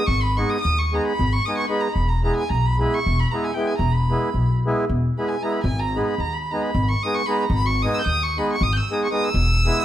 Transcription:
0.07 upright bass G#1, violin C#6
0.22 violin B5
0.37 accordion G#3 B3 D#4 G#4, violin C#6
0.50 violin D#6
0.61 upright bass D#2, violin D#6
0.79 violin C#6
0.93 accordion G#3 B3 D#4 G#4, violin A#5
1.06 violin B5
1.19 upright bass G#1
1.33 violin C#6
1.45 accordion G#3 B3 D#4 G#4, violin D#6
1.58 violin C#6
1.68 accordion G#3 B3 D#4 G#4, violin B5
1.81 violin A#5
1.93 upright bass E1, violin B5
2.09 violin A#5
2.23 accordion G#3 B3 E4 G#4, violin A#5
2.36 violin G#5
2.49 upright bass B1, violin A#5
2.66 violin B5
2.78 accordion G#3 B3 E4 G#4, violin B5
2.94 violin C#6
3.06 upright bass E1
3.20 violin B5
3.31 accordion G#3 B3 E4 G#4, violin A#5
3.44 violin G#5
3.54 accordion G#3 B3 E4 G#4, violin G5
3.67 violin G#5
3.78 upright bass E1, violin A#5
3.92 violin B5
4.09 accordion G#3 B3 E4 G#4
4.34 upright bass B1
4.65 accordion G#3 B3 E4 G#4
4.89 upright bass E1
5.18 accordion G#3 B3 E4 G#4, violin B5
5.28 violin G#5
5.42 accordion G#3 B3 E4 G#4, violin A#5
5.52 violin B5
5.64 upright bass G#1, violin G#5
5.79 violin A#5
5.96 accordion G#3 B3 D#4 G#4, violin B5
6.07 violin B5
6.18 upright bass D#2, violin A#5
6.33 violin B5
6.51 accordion G#3 B3 D#4 G#4, violin A#5
6.62 violin B5
6.75 upright bass G#1
6.89 violin C#6
7.03 accordion G#3 B3 D#4 G#4, violin D#6
7.14 violin C#6
7.26 accordion G#3 B3 D#4 G#4, violin B5
7.30 violin A#5 B5
7.41 violin A#5
7.50 upright bass G#1, violin B5
7.66 violin C#6
7.82 accordion G#3 B3 D#4 G#4, violin D#6
7.94 violin E6
7.99 violin E6 G6
8.06 upright bass D#2, violin D#6
8.23 violin C#6
8.37 accordion G#3 B3 D#4 G#4, violin B5
8.53 violin C#6
8.61 upright bass G#1, violin D#6
8.72 violin G6
8.77 violin E6
8.91 accordion G#3 B3 D#4 G#4, violin D#6
9.04 violin C#6
9.11 accordion G#3 B3 D#4 G#4, violin D#6
9.24 violin E6
9.34 upright bass E1
9.65 accordion G#3 B3 E4 G#4

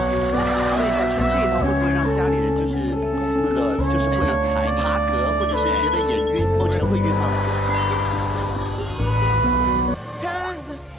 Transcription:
Already playing: fretless electric bass B1, felt piano B3 F#4, flugelhorn C#5
0.11 felt piano F#4
0.33 felt piano B3, flugelhorn D5
0.54 felt piano F#4
0.76 felt piano B3, flugelhorn E5
0.98 felt piano F#4
1.19 fretless electric bass B1, felt piano B3, flugelhorn E5
1.41 felt piano F#4
1.62 fretless electric bass C#2, felt piano C#4, flugelhorn C#5
1.84 felt piano C#4
2.05 felt piano C#4, flugelhorn A4
2.27 felt piano C#4
2.49 felt piano C#4
2.70 felt piano C#4
2.92 felt piano A4, flugelhorn A4
3.13 felt piano C#4
3.35 felt piano C#4
3.57 felt piano C#4
3.78 fretless electric bass C#2, felt piano C#4, flugelhorn C#5
4.00 felt piano C#4
4.21 fretless electric bass D2, felt piano D4
4.43 felt piano D4
4.64 felt piano D4, flugelhorn D5
4.86 felt piano D4
5.08 felt piano D4
5.29 felt piano D4
5.51 felt piano A4, flugelhorn B4
5.73 felt piano D4
5.95 felt piano D4, flugelhorn A4
6.17 felt piano D4
6.39 fretless electric bass F#1, felt piano D4, flugelhorn A4
6.61 felt piano D4
6.81 fretless electric bass G1, felt piano G3, flugelhorn B4
7.04 felt piano G4
7.26 felt piano D4
7.47 felt piano G4
7.68 felt piano D4
7.90 felt piano G4
8.13 felt piano D4
8.35 felt piano G4
8.56 felt piano D4
8.78 felt piano G4
8.99 fretless electric bass A1, felt piano D4, flugelhorn B4
9.22 felt piano G4
9.43 fretless electric bass B1, felt piano B3
9.65 felt piano F#4
9.87 felt piano B3, flugelhorn D5

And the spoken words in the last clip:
问一下，穿这一套会不会让家里人就是那个就是会爬格，或者是觉得眼晕？梦辰会晕吗？他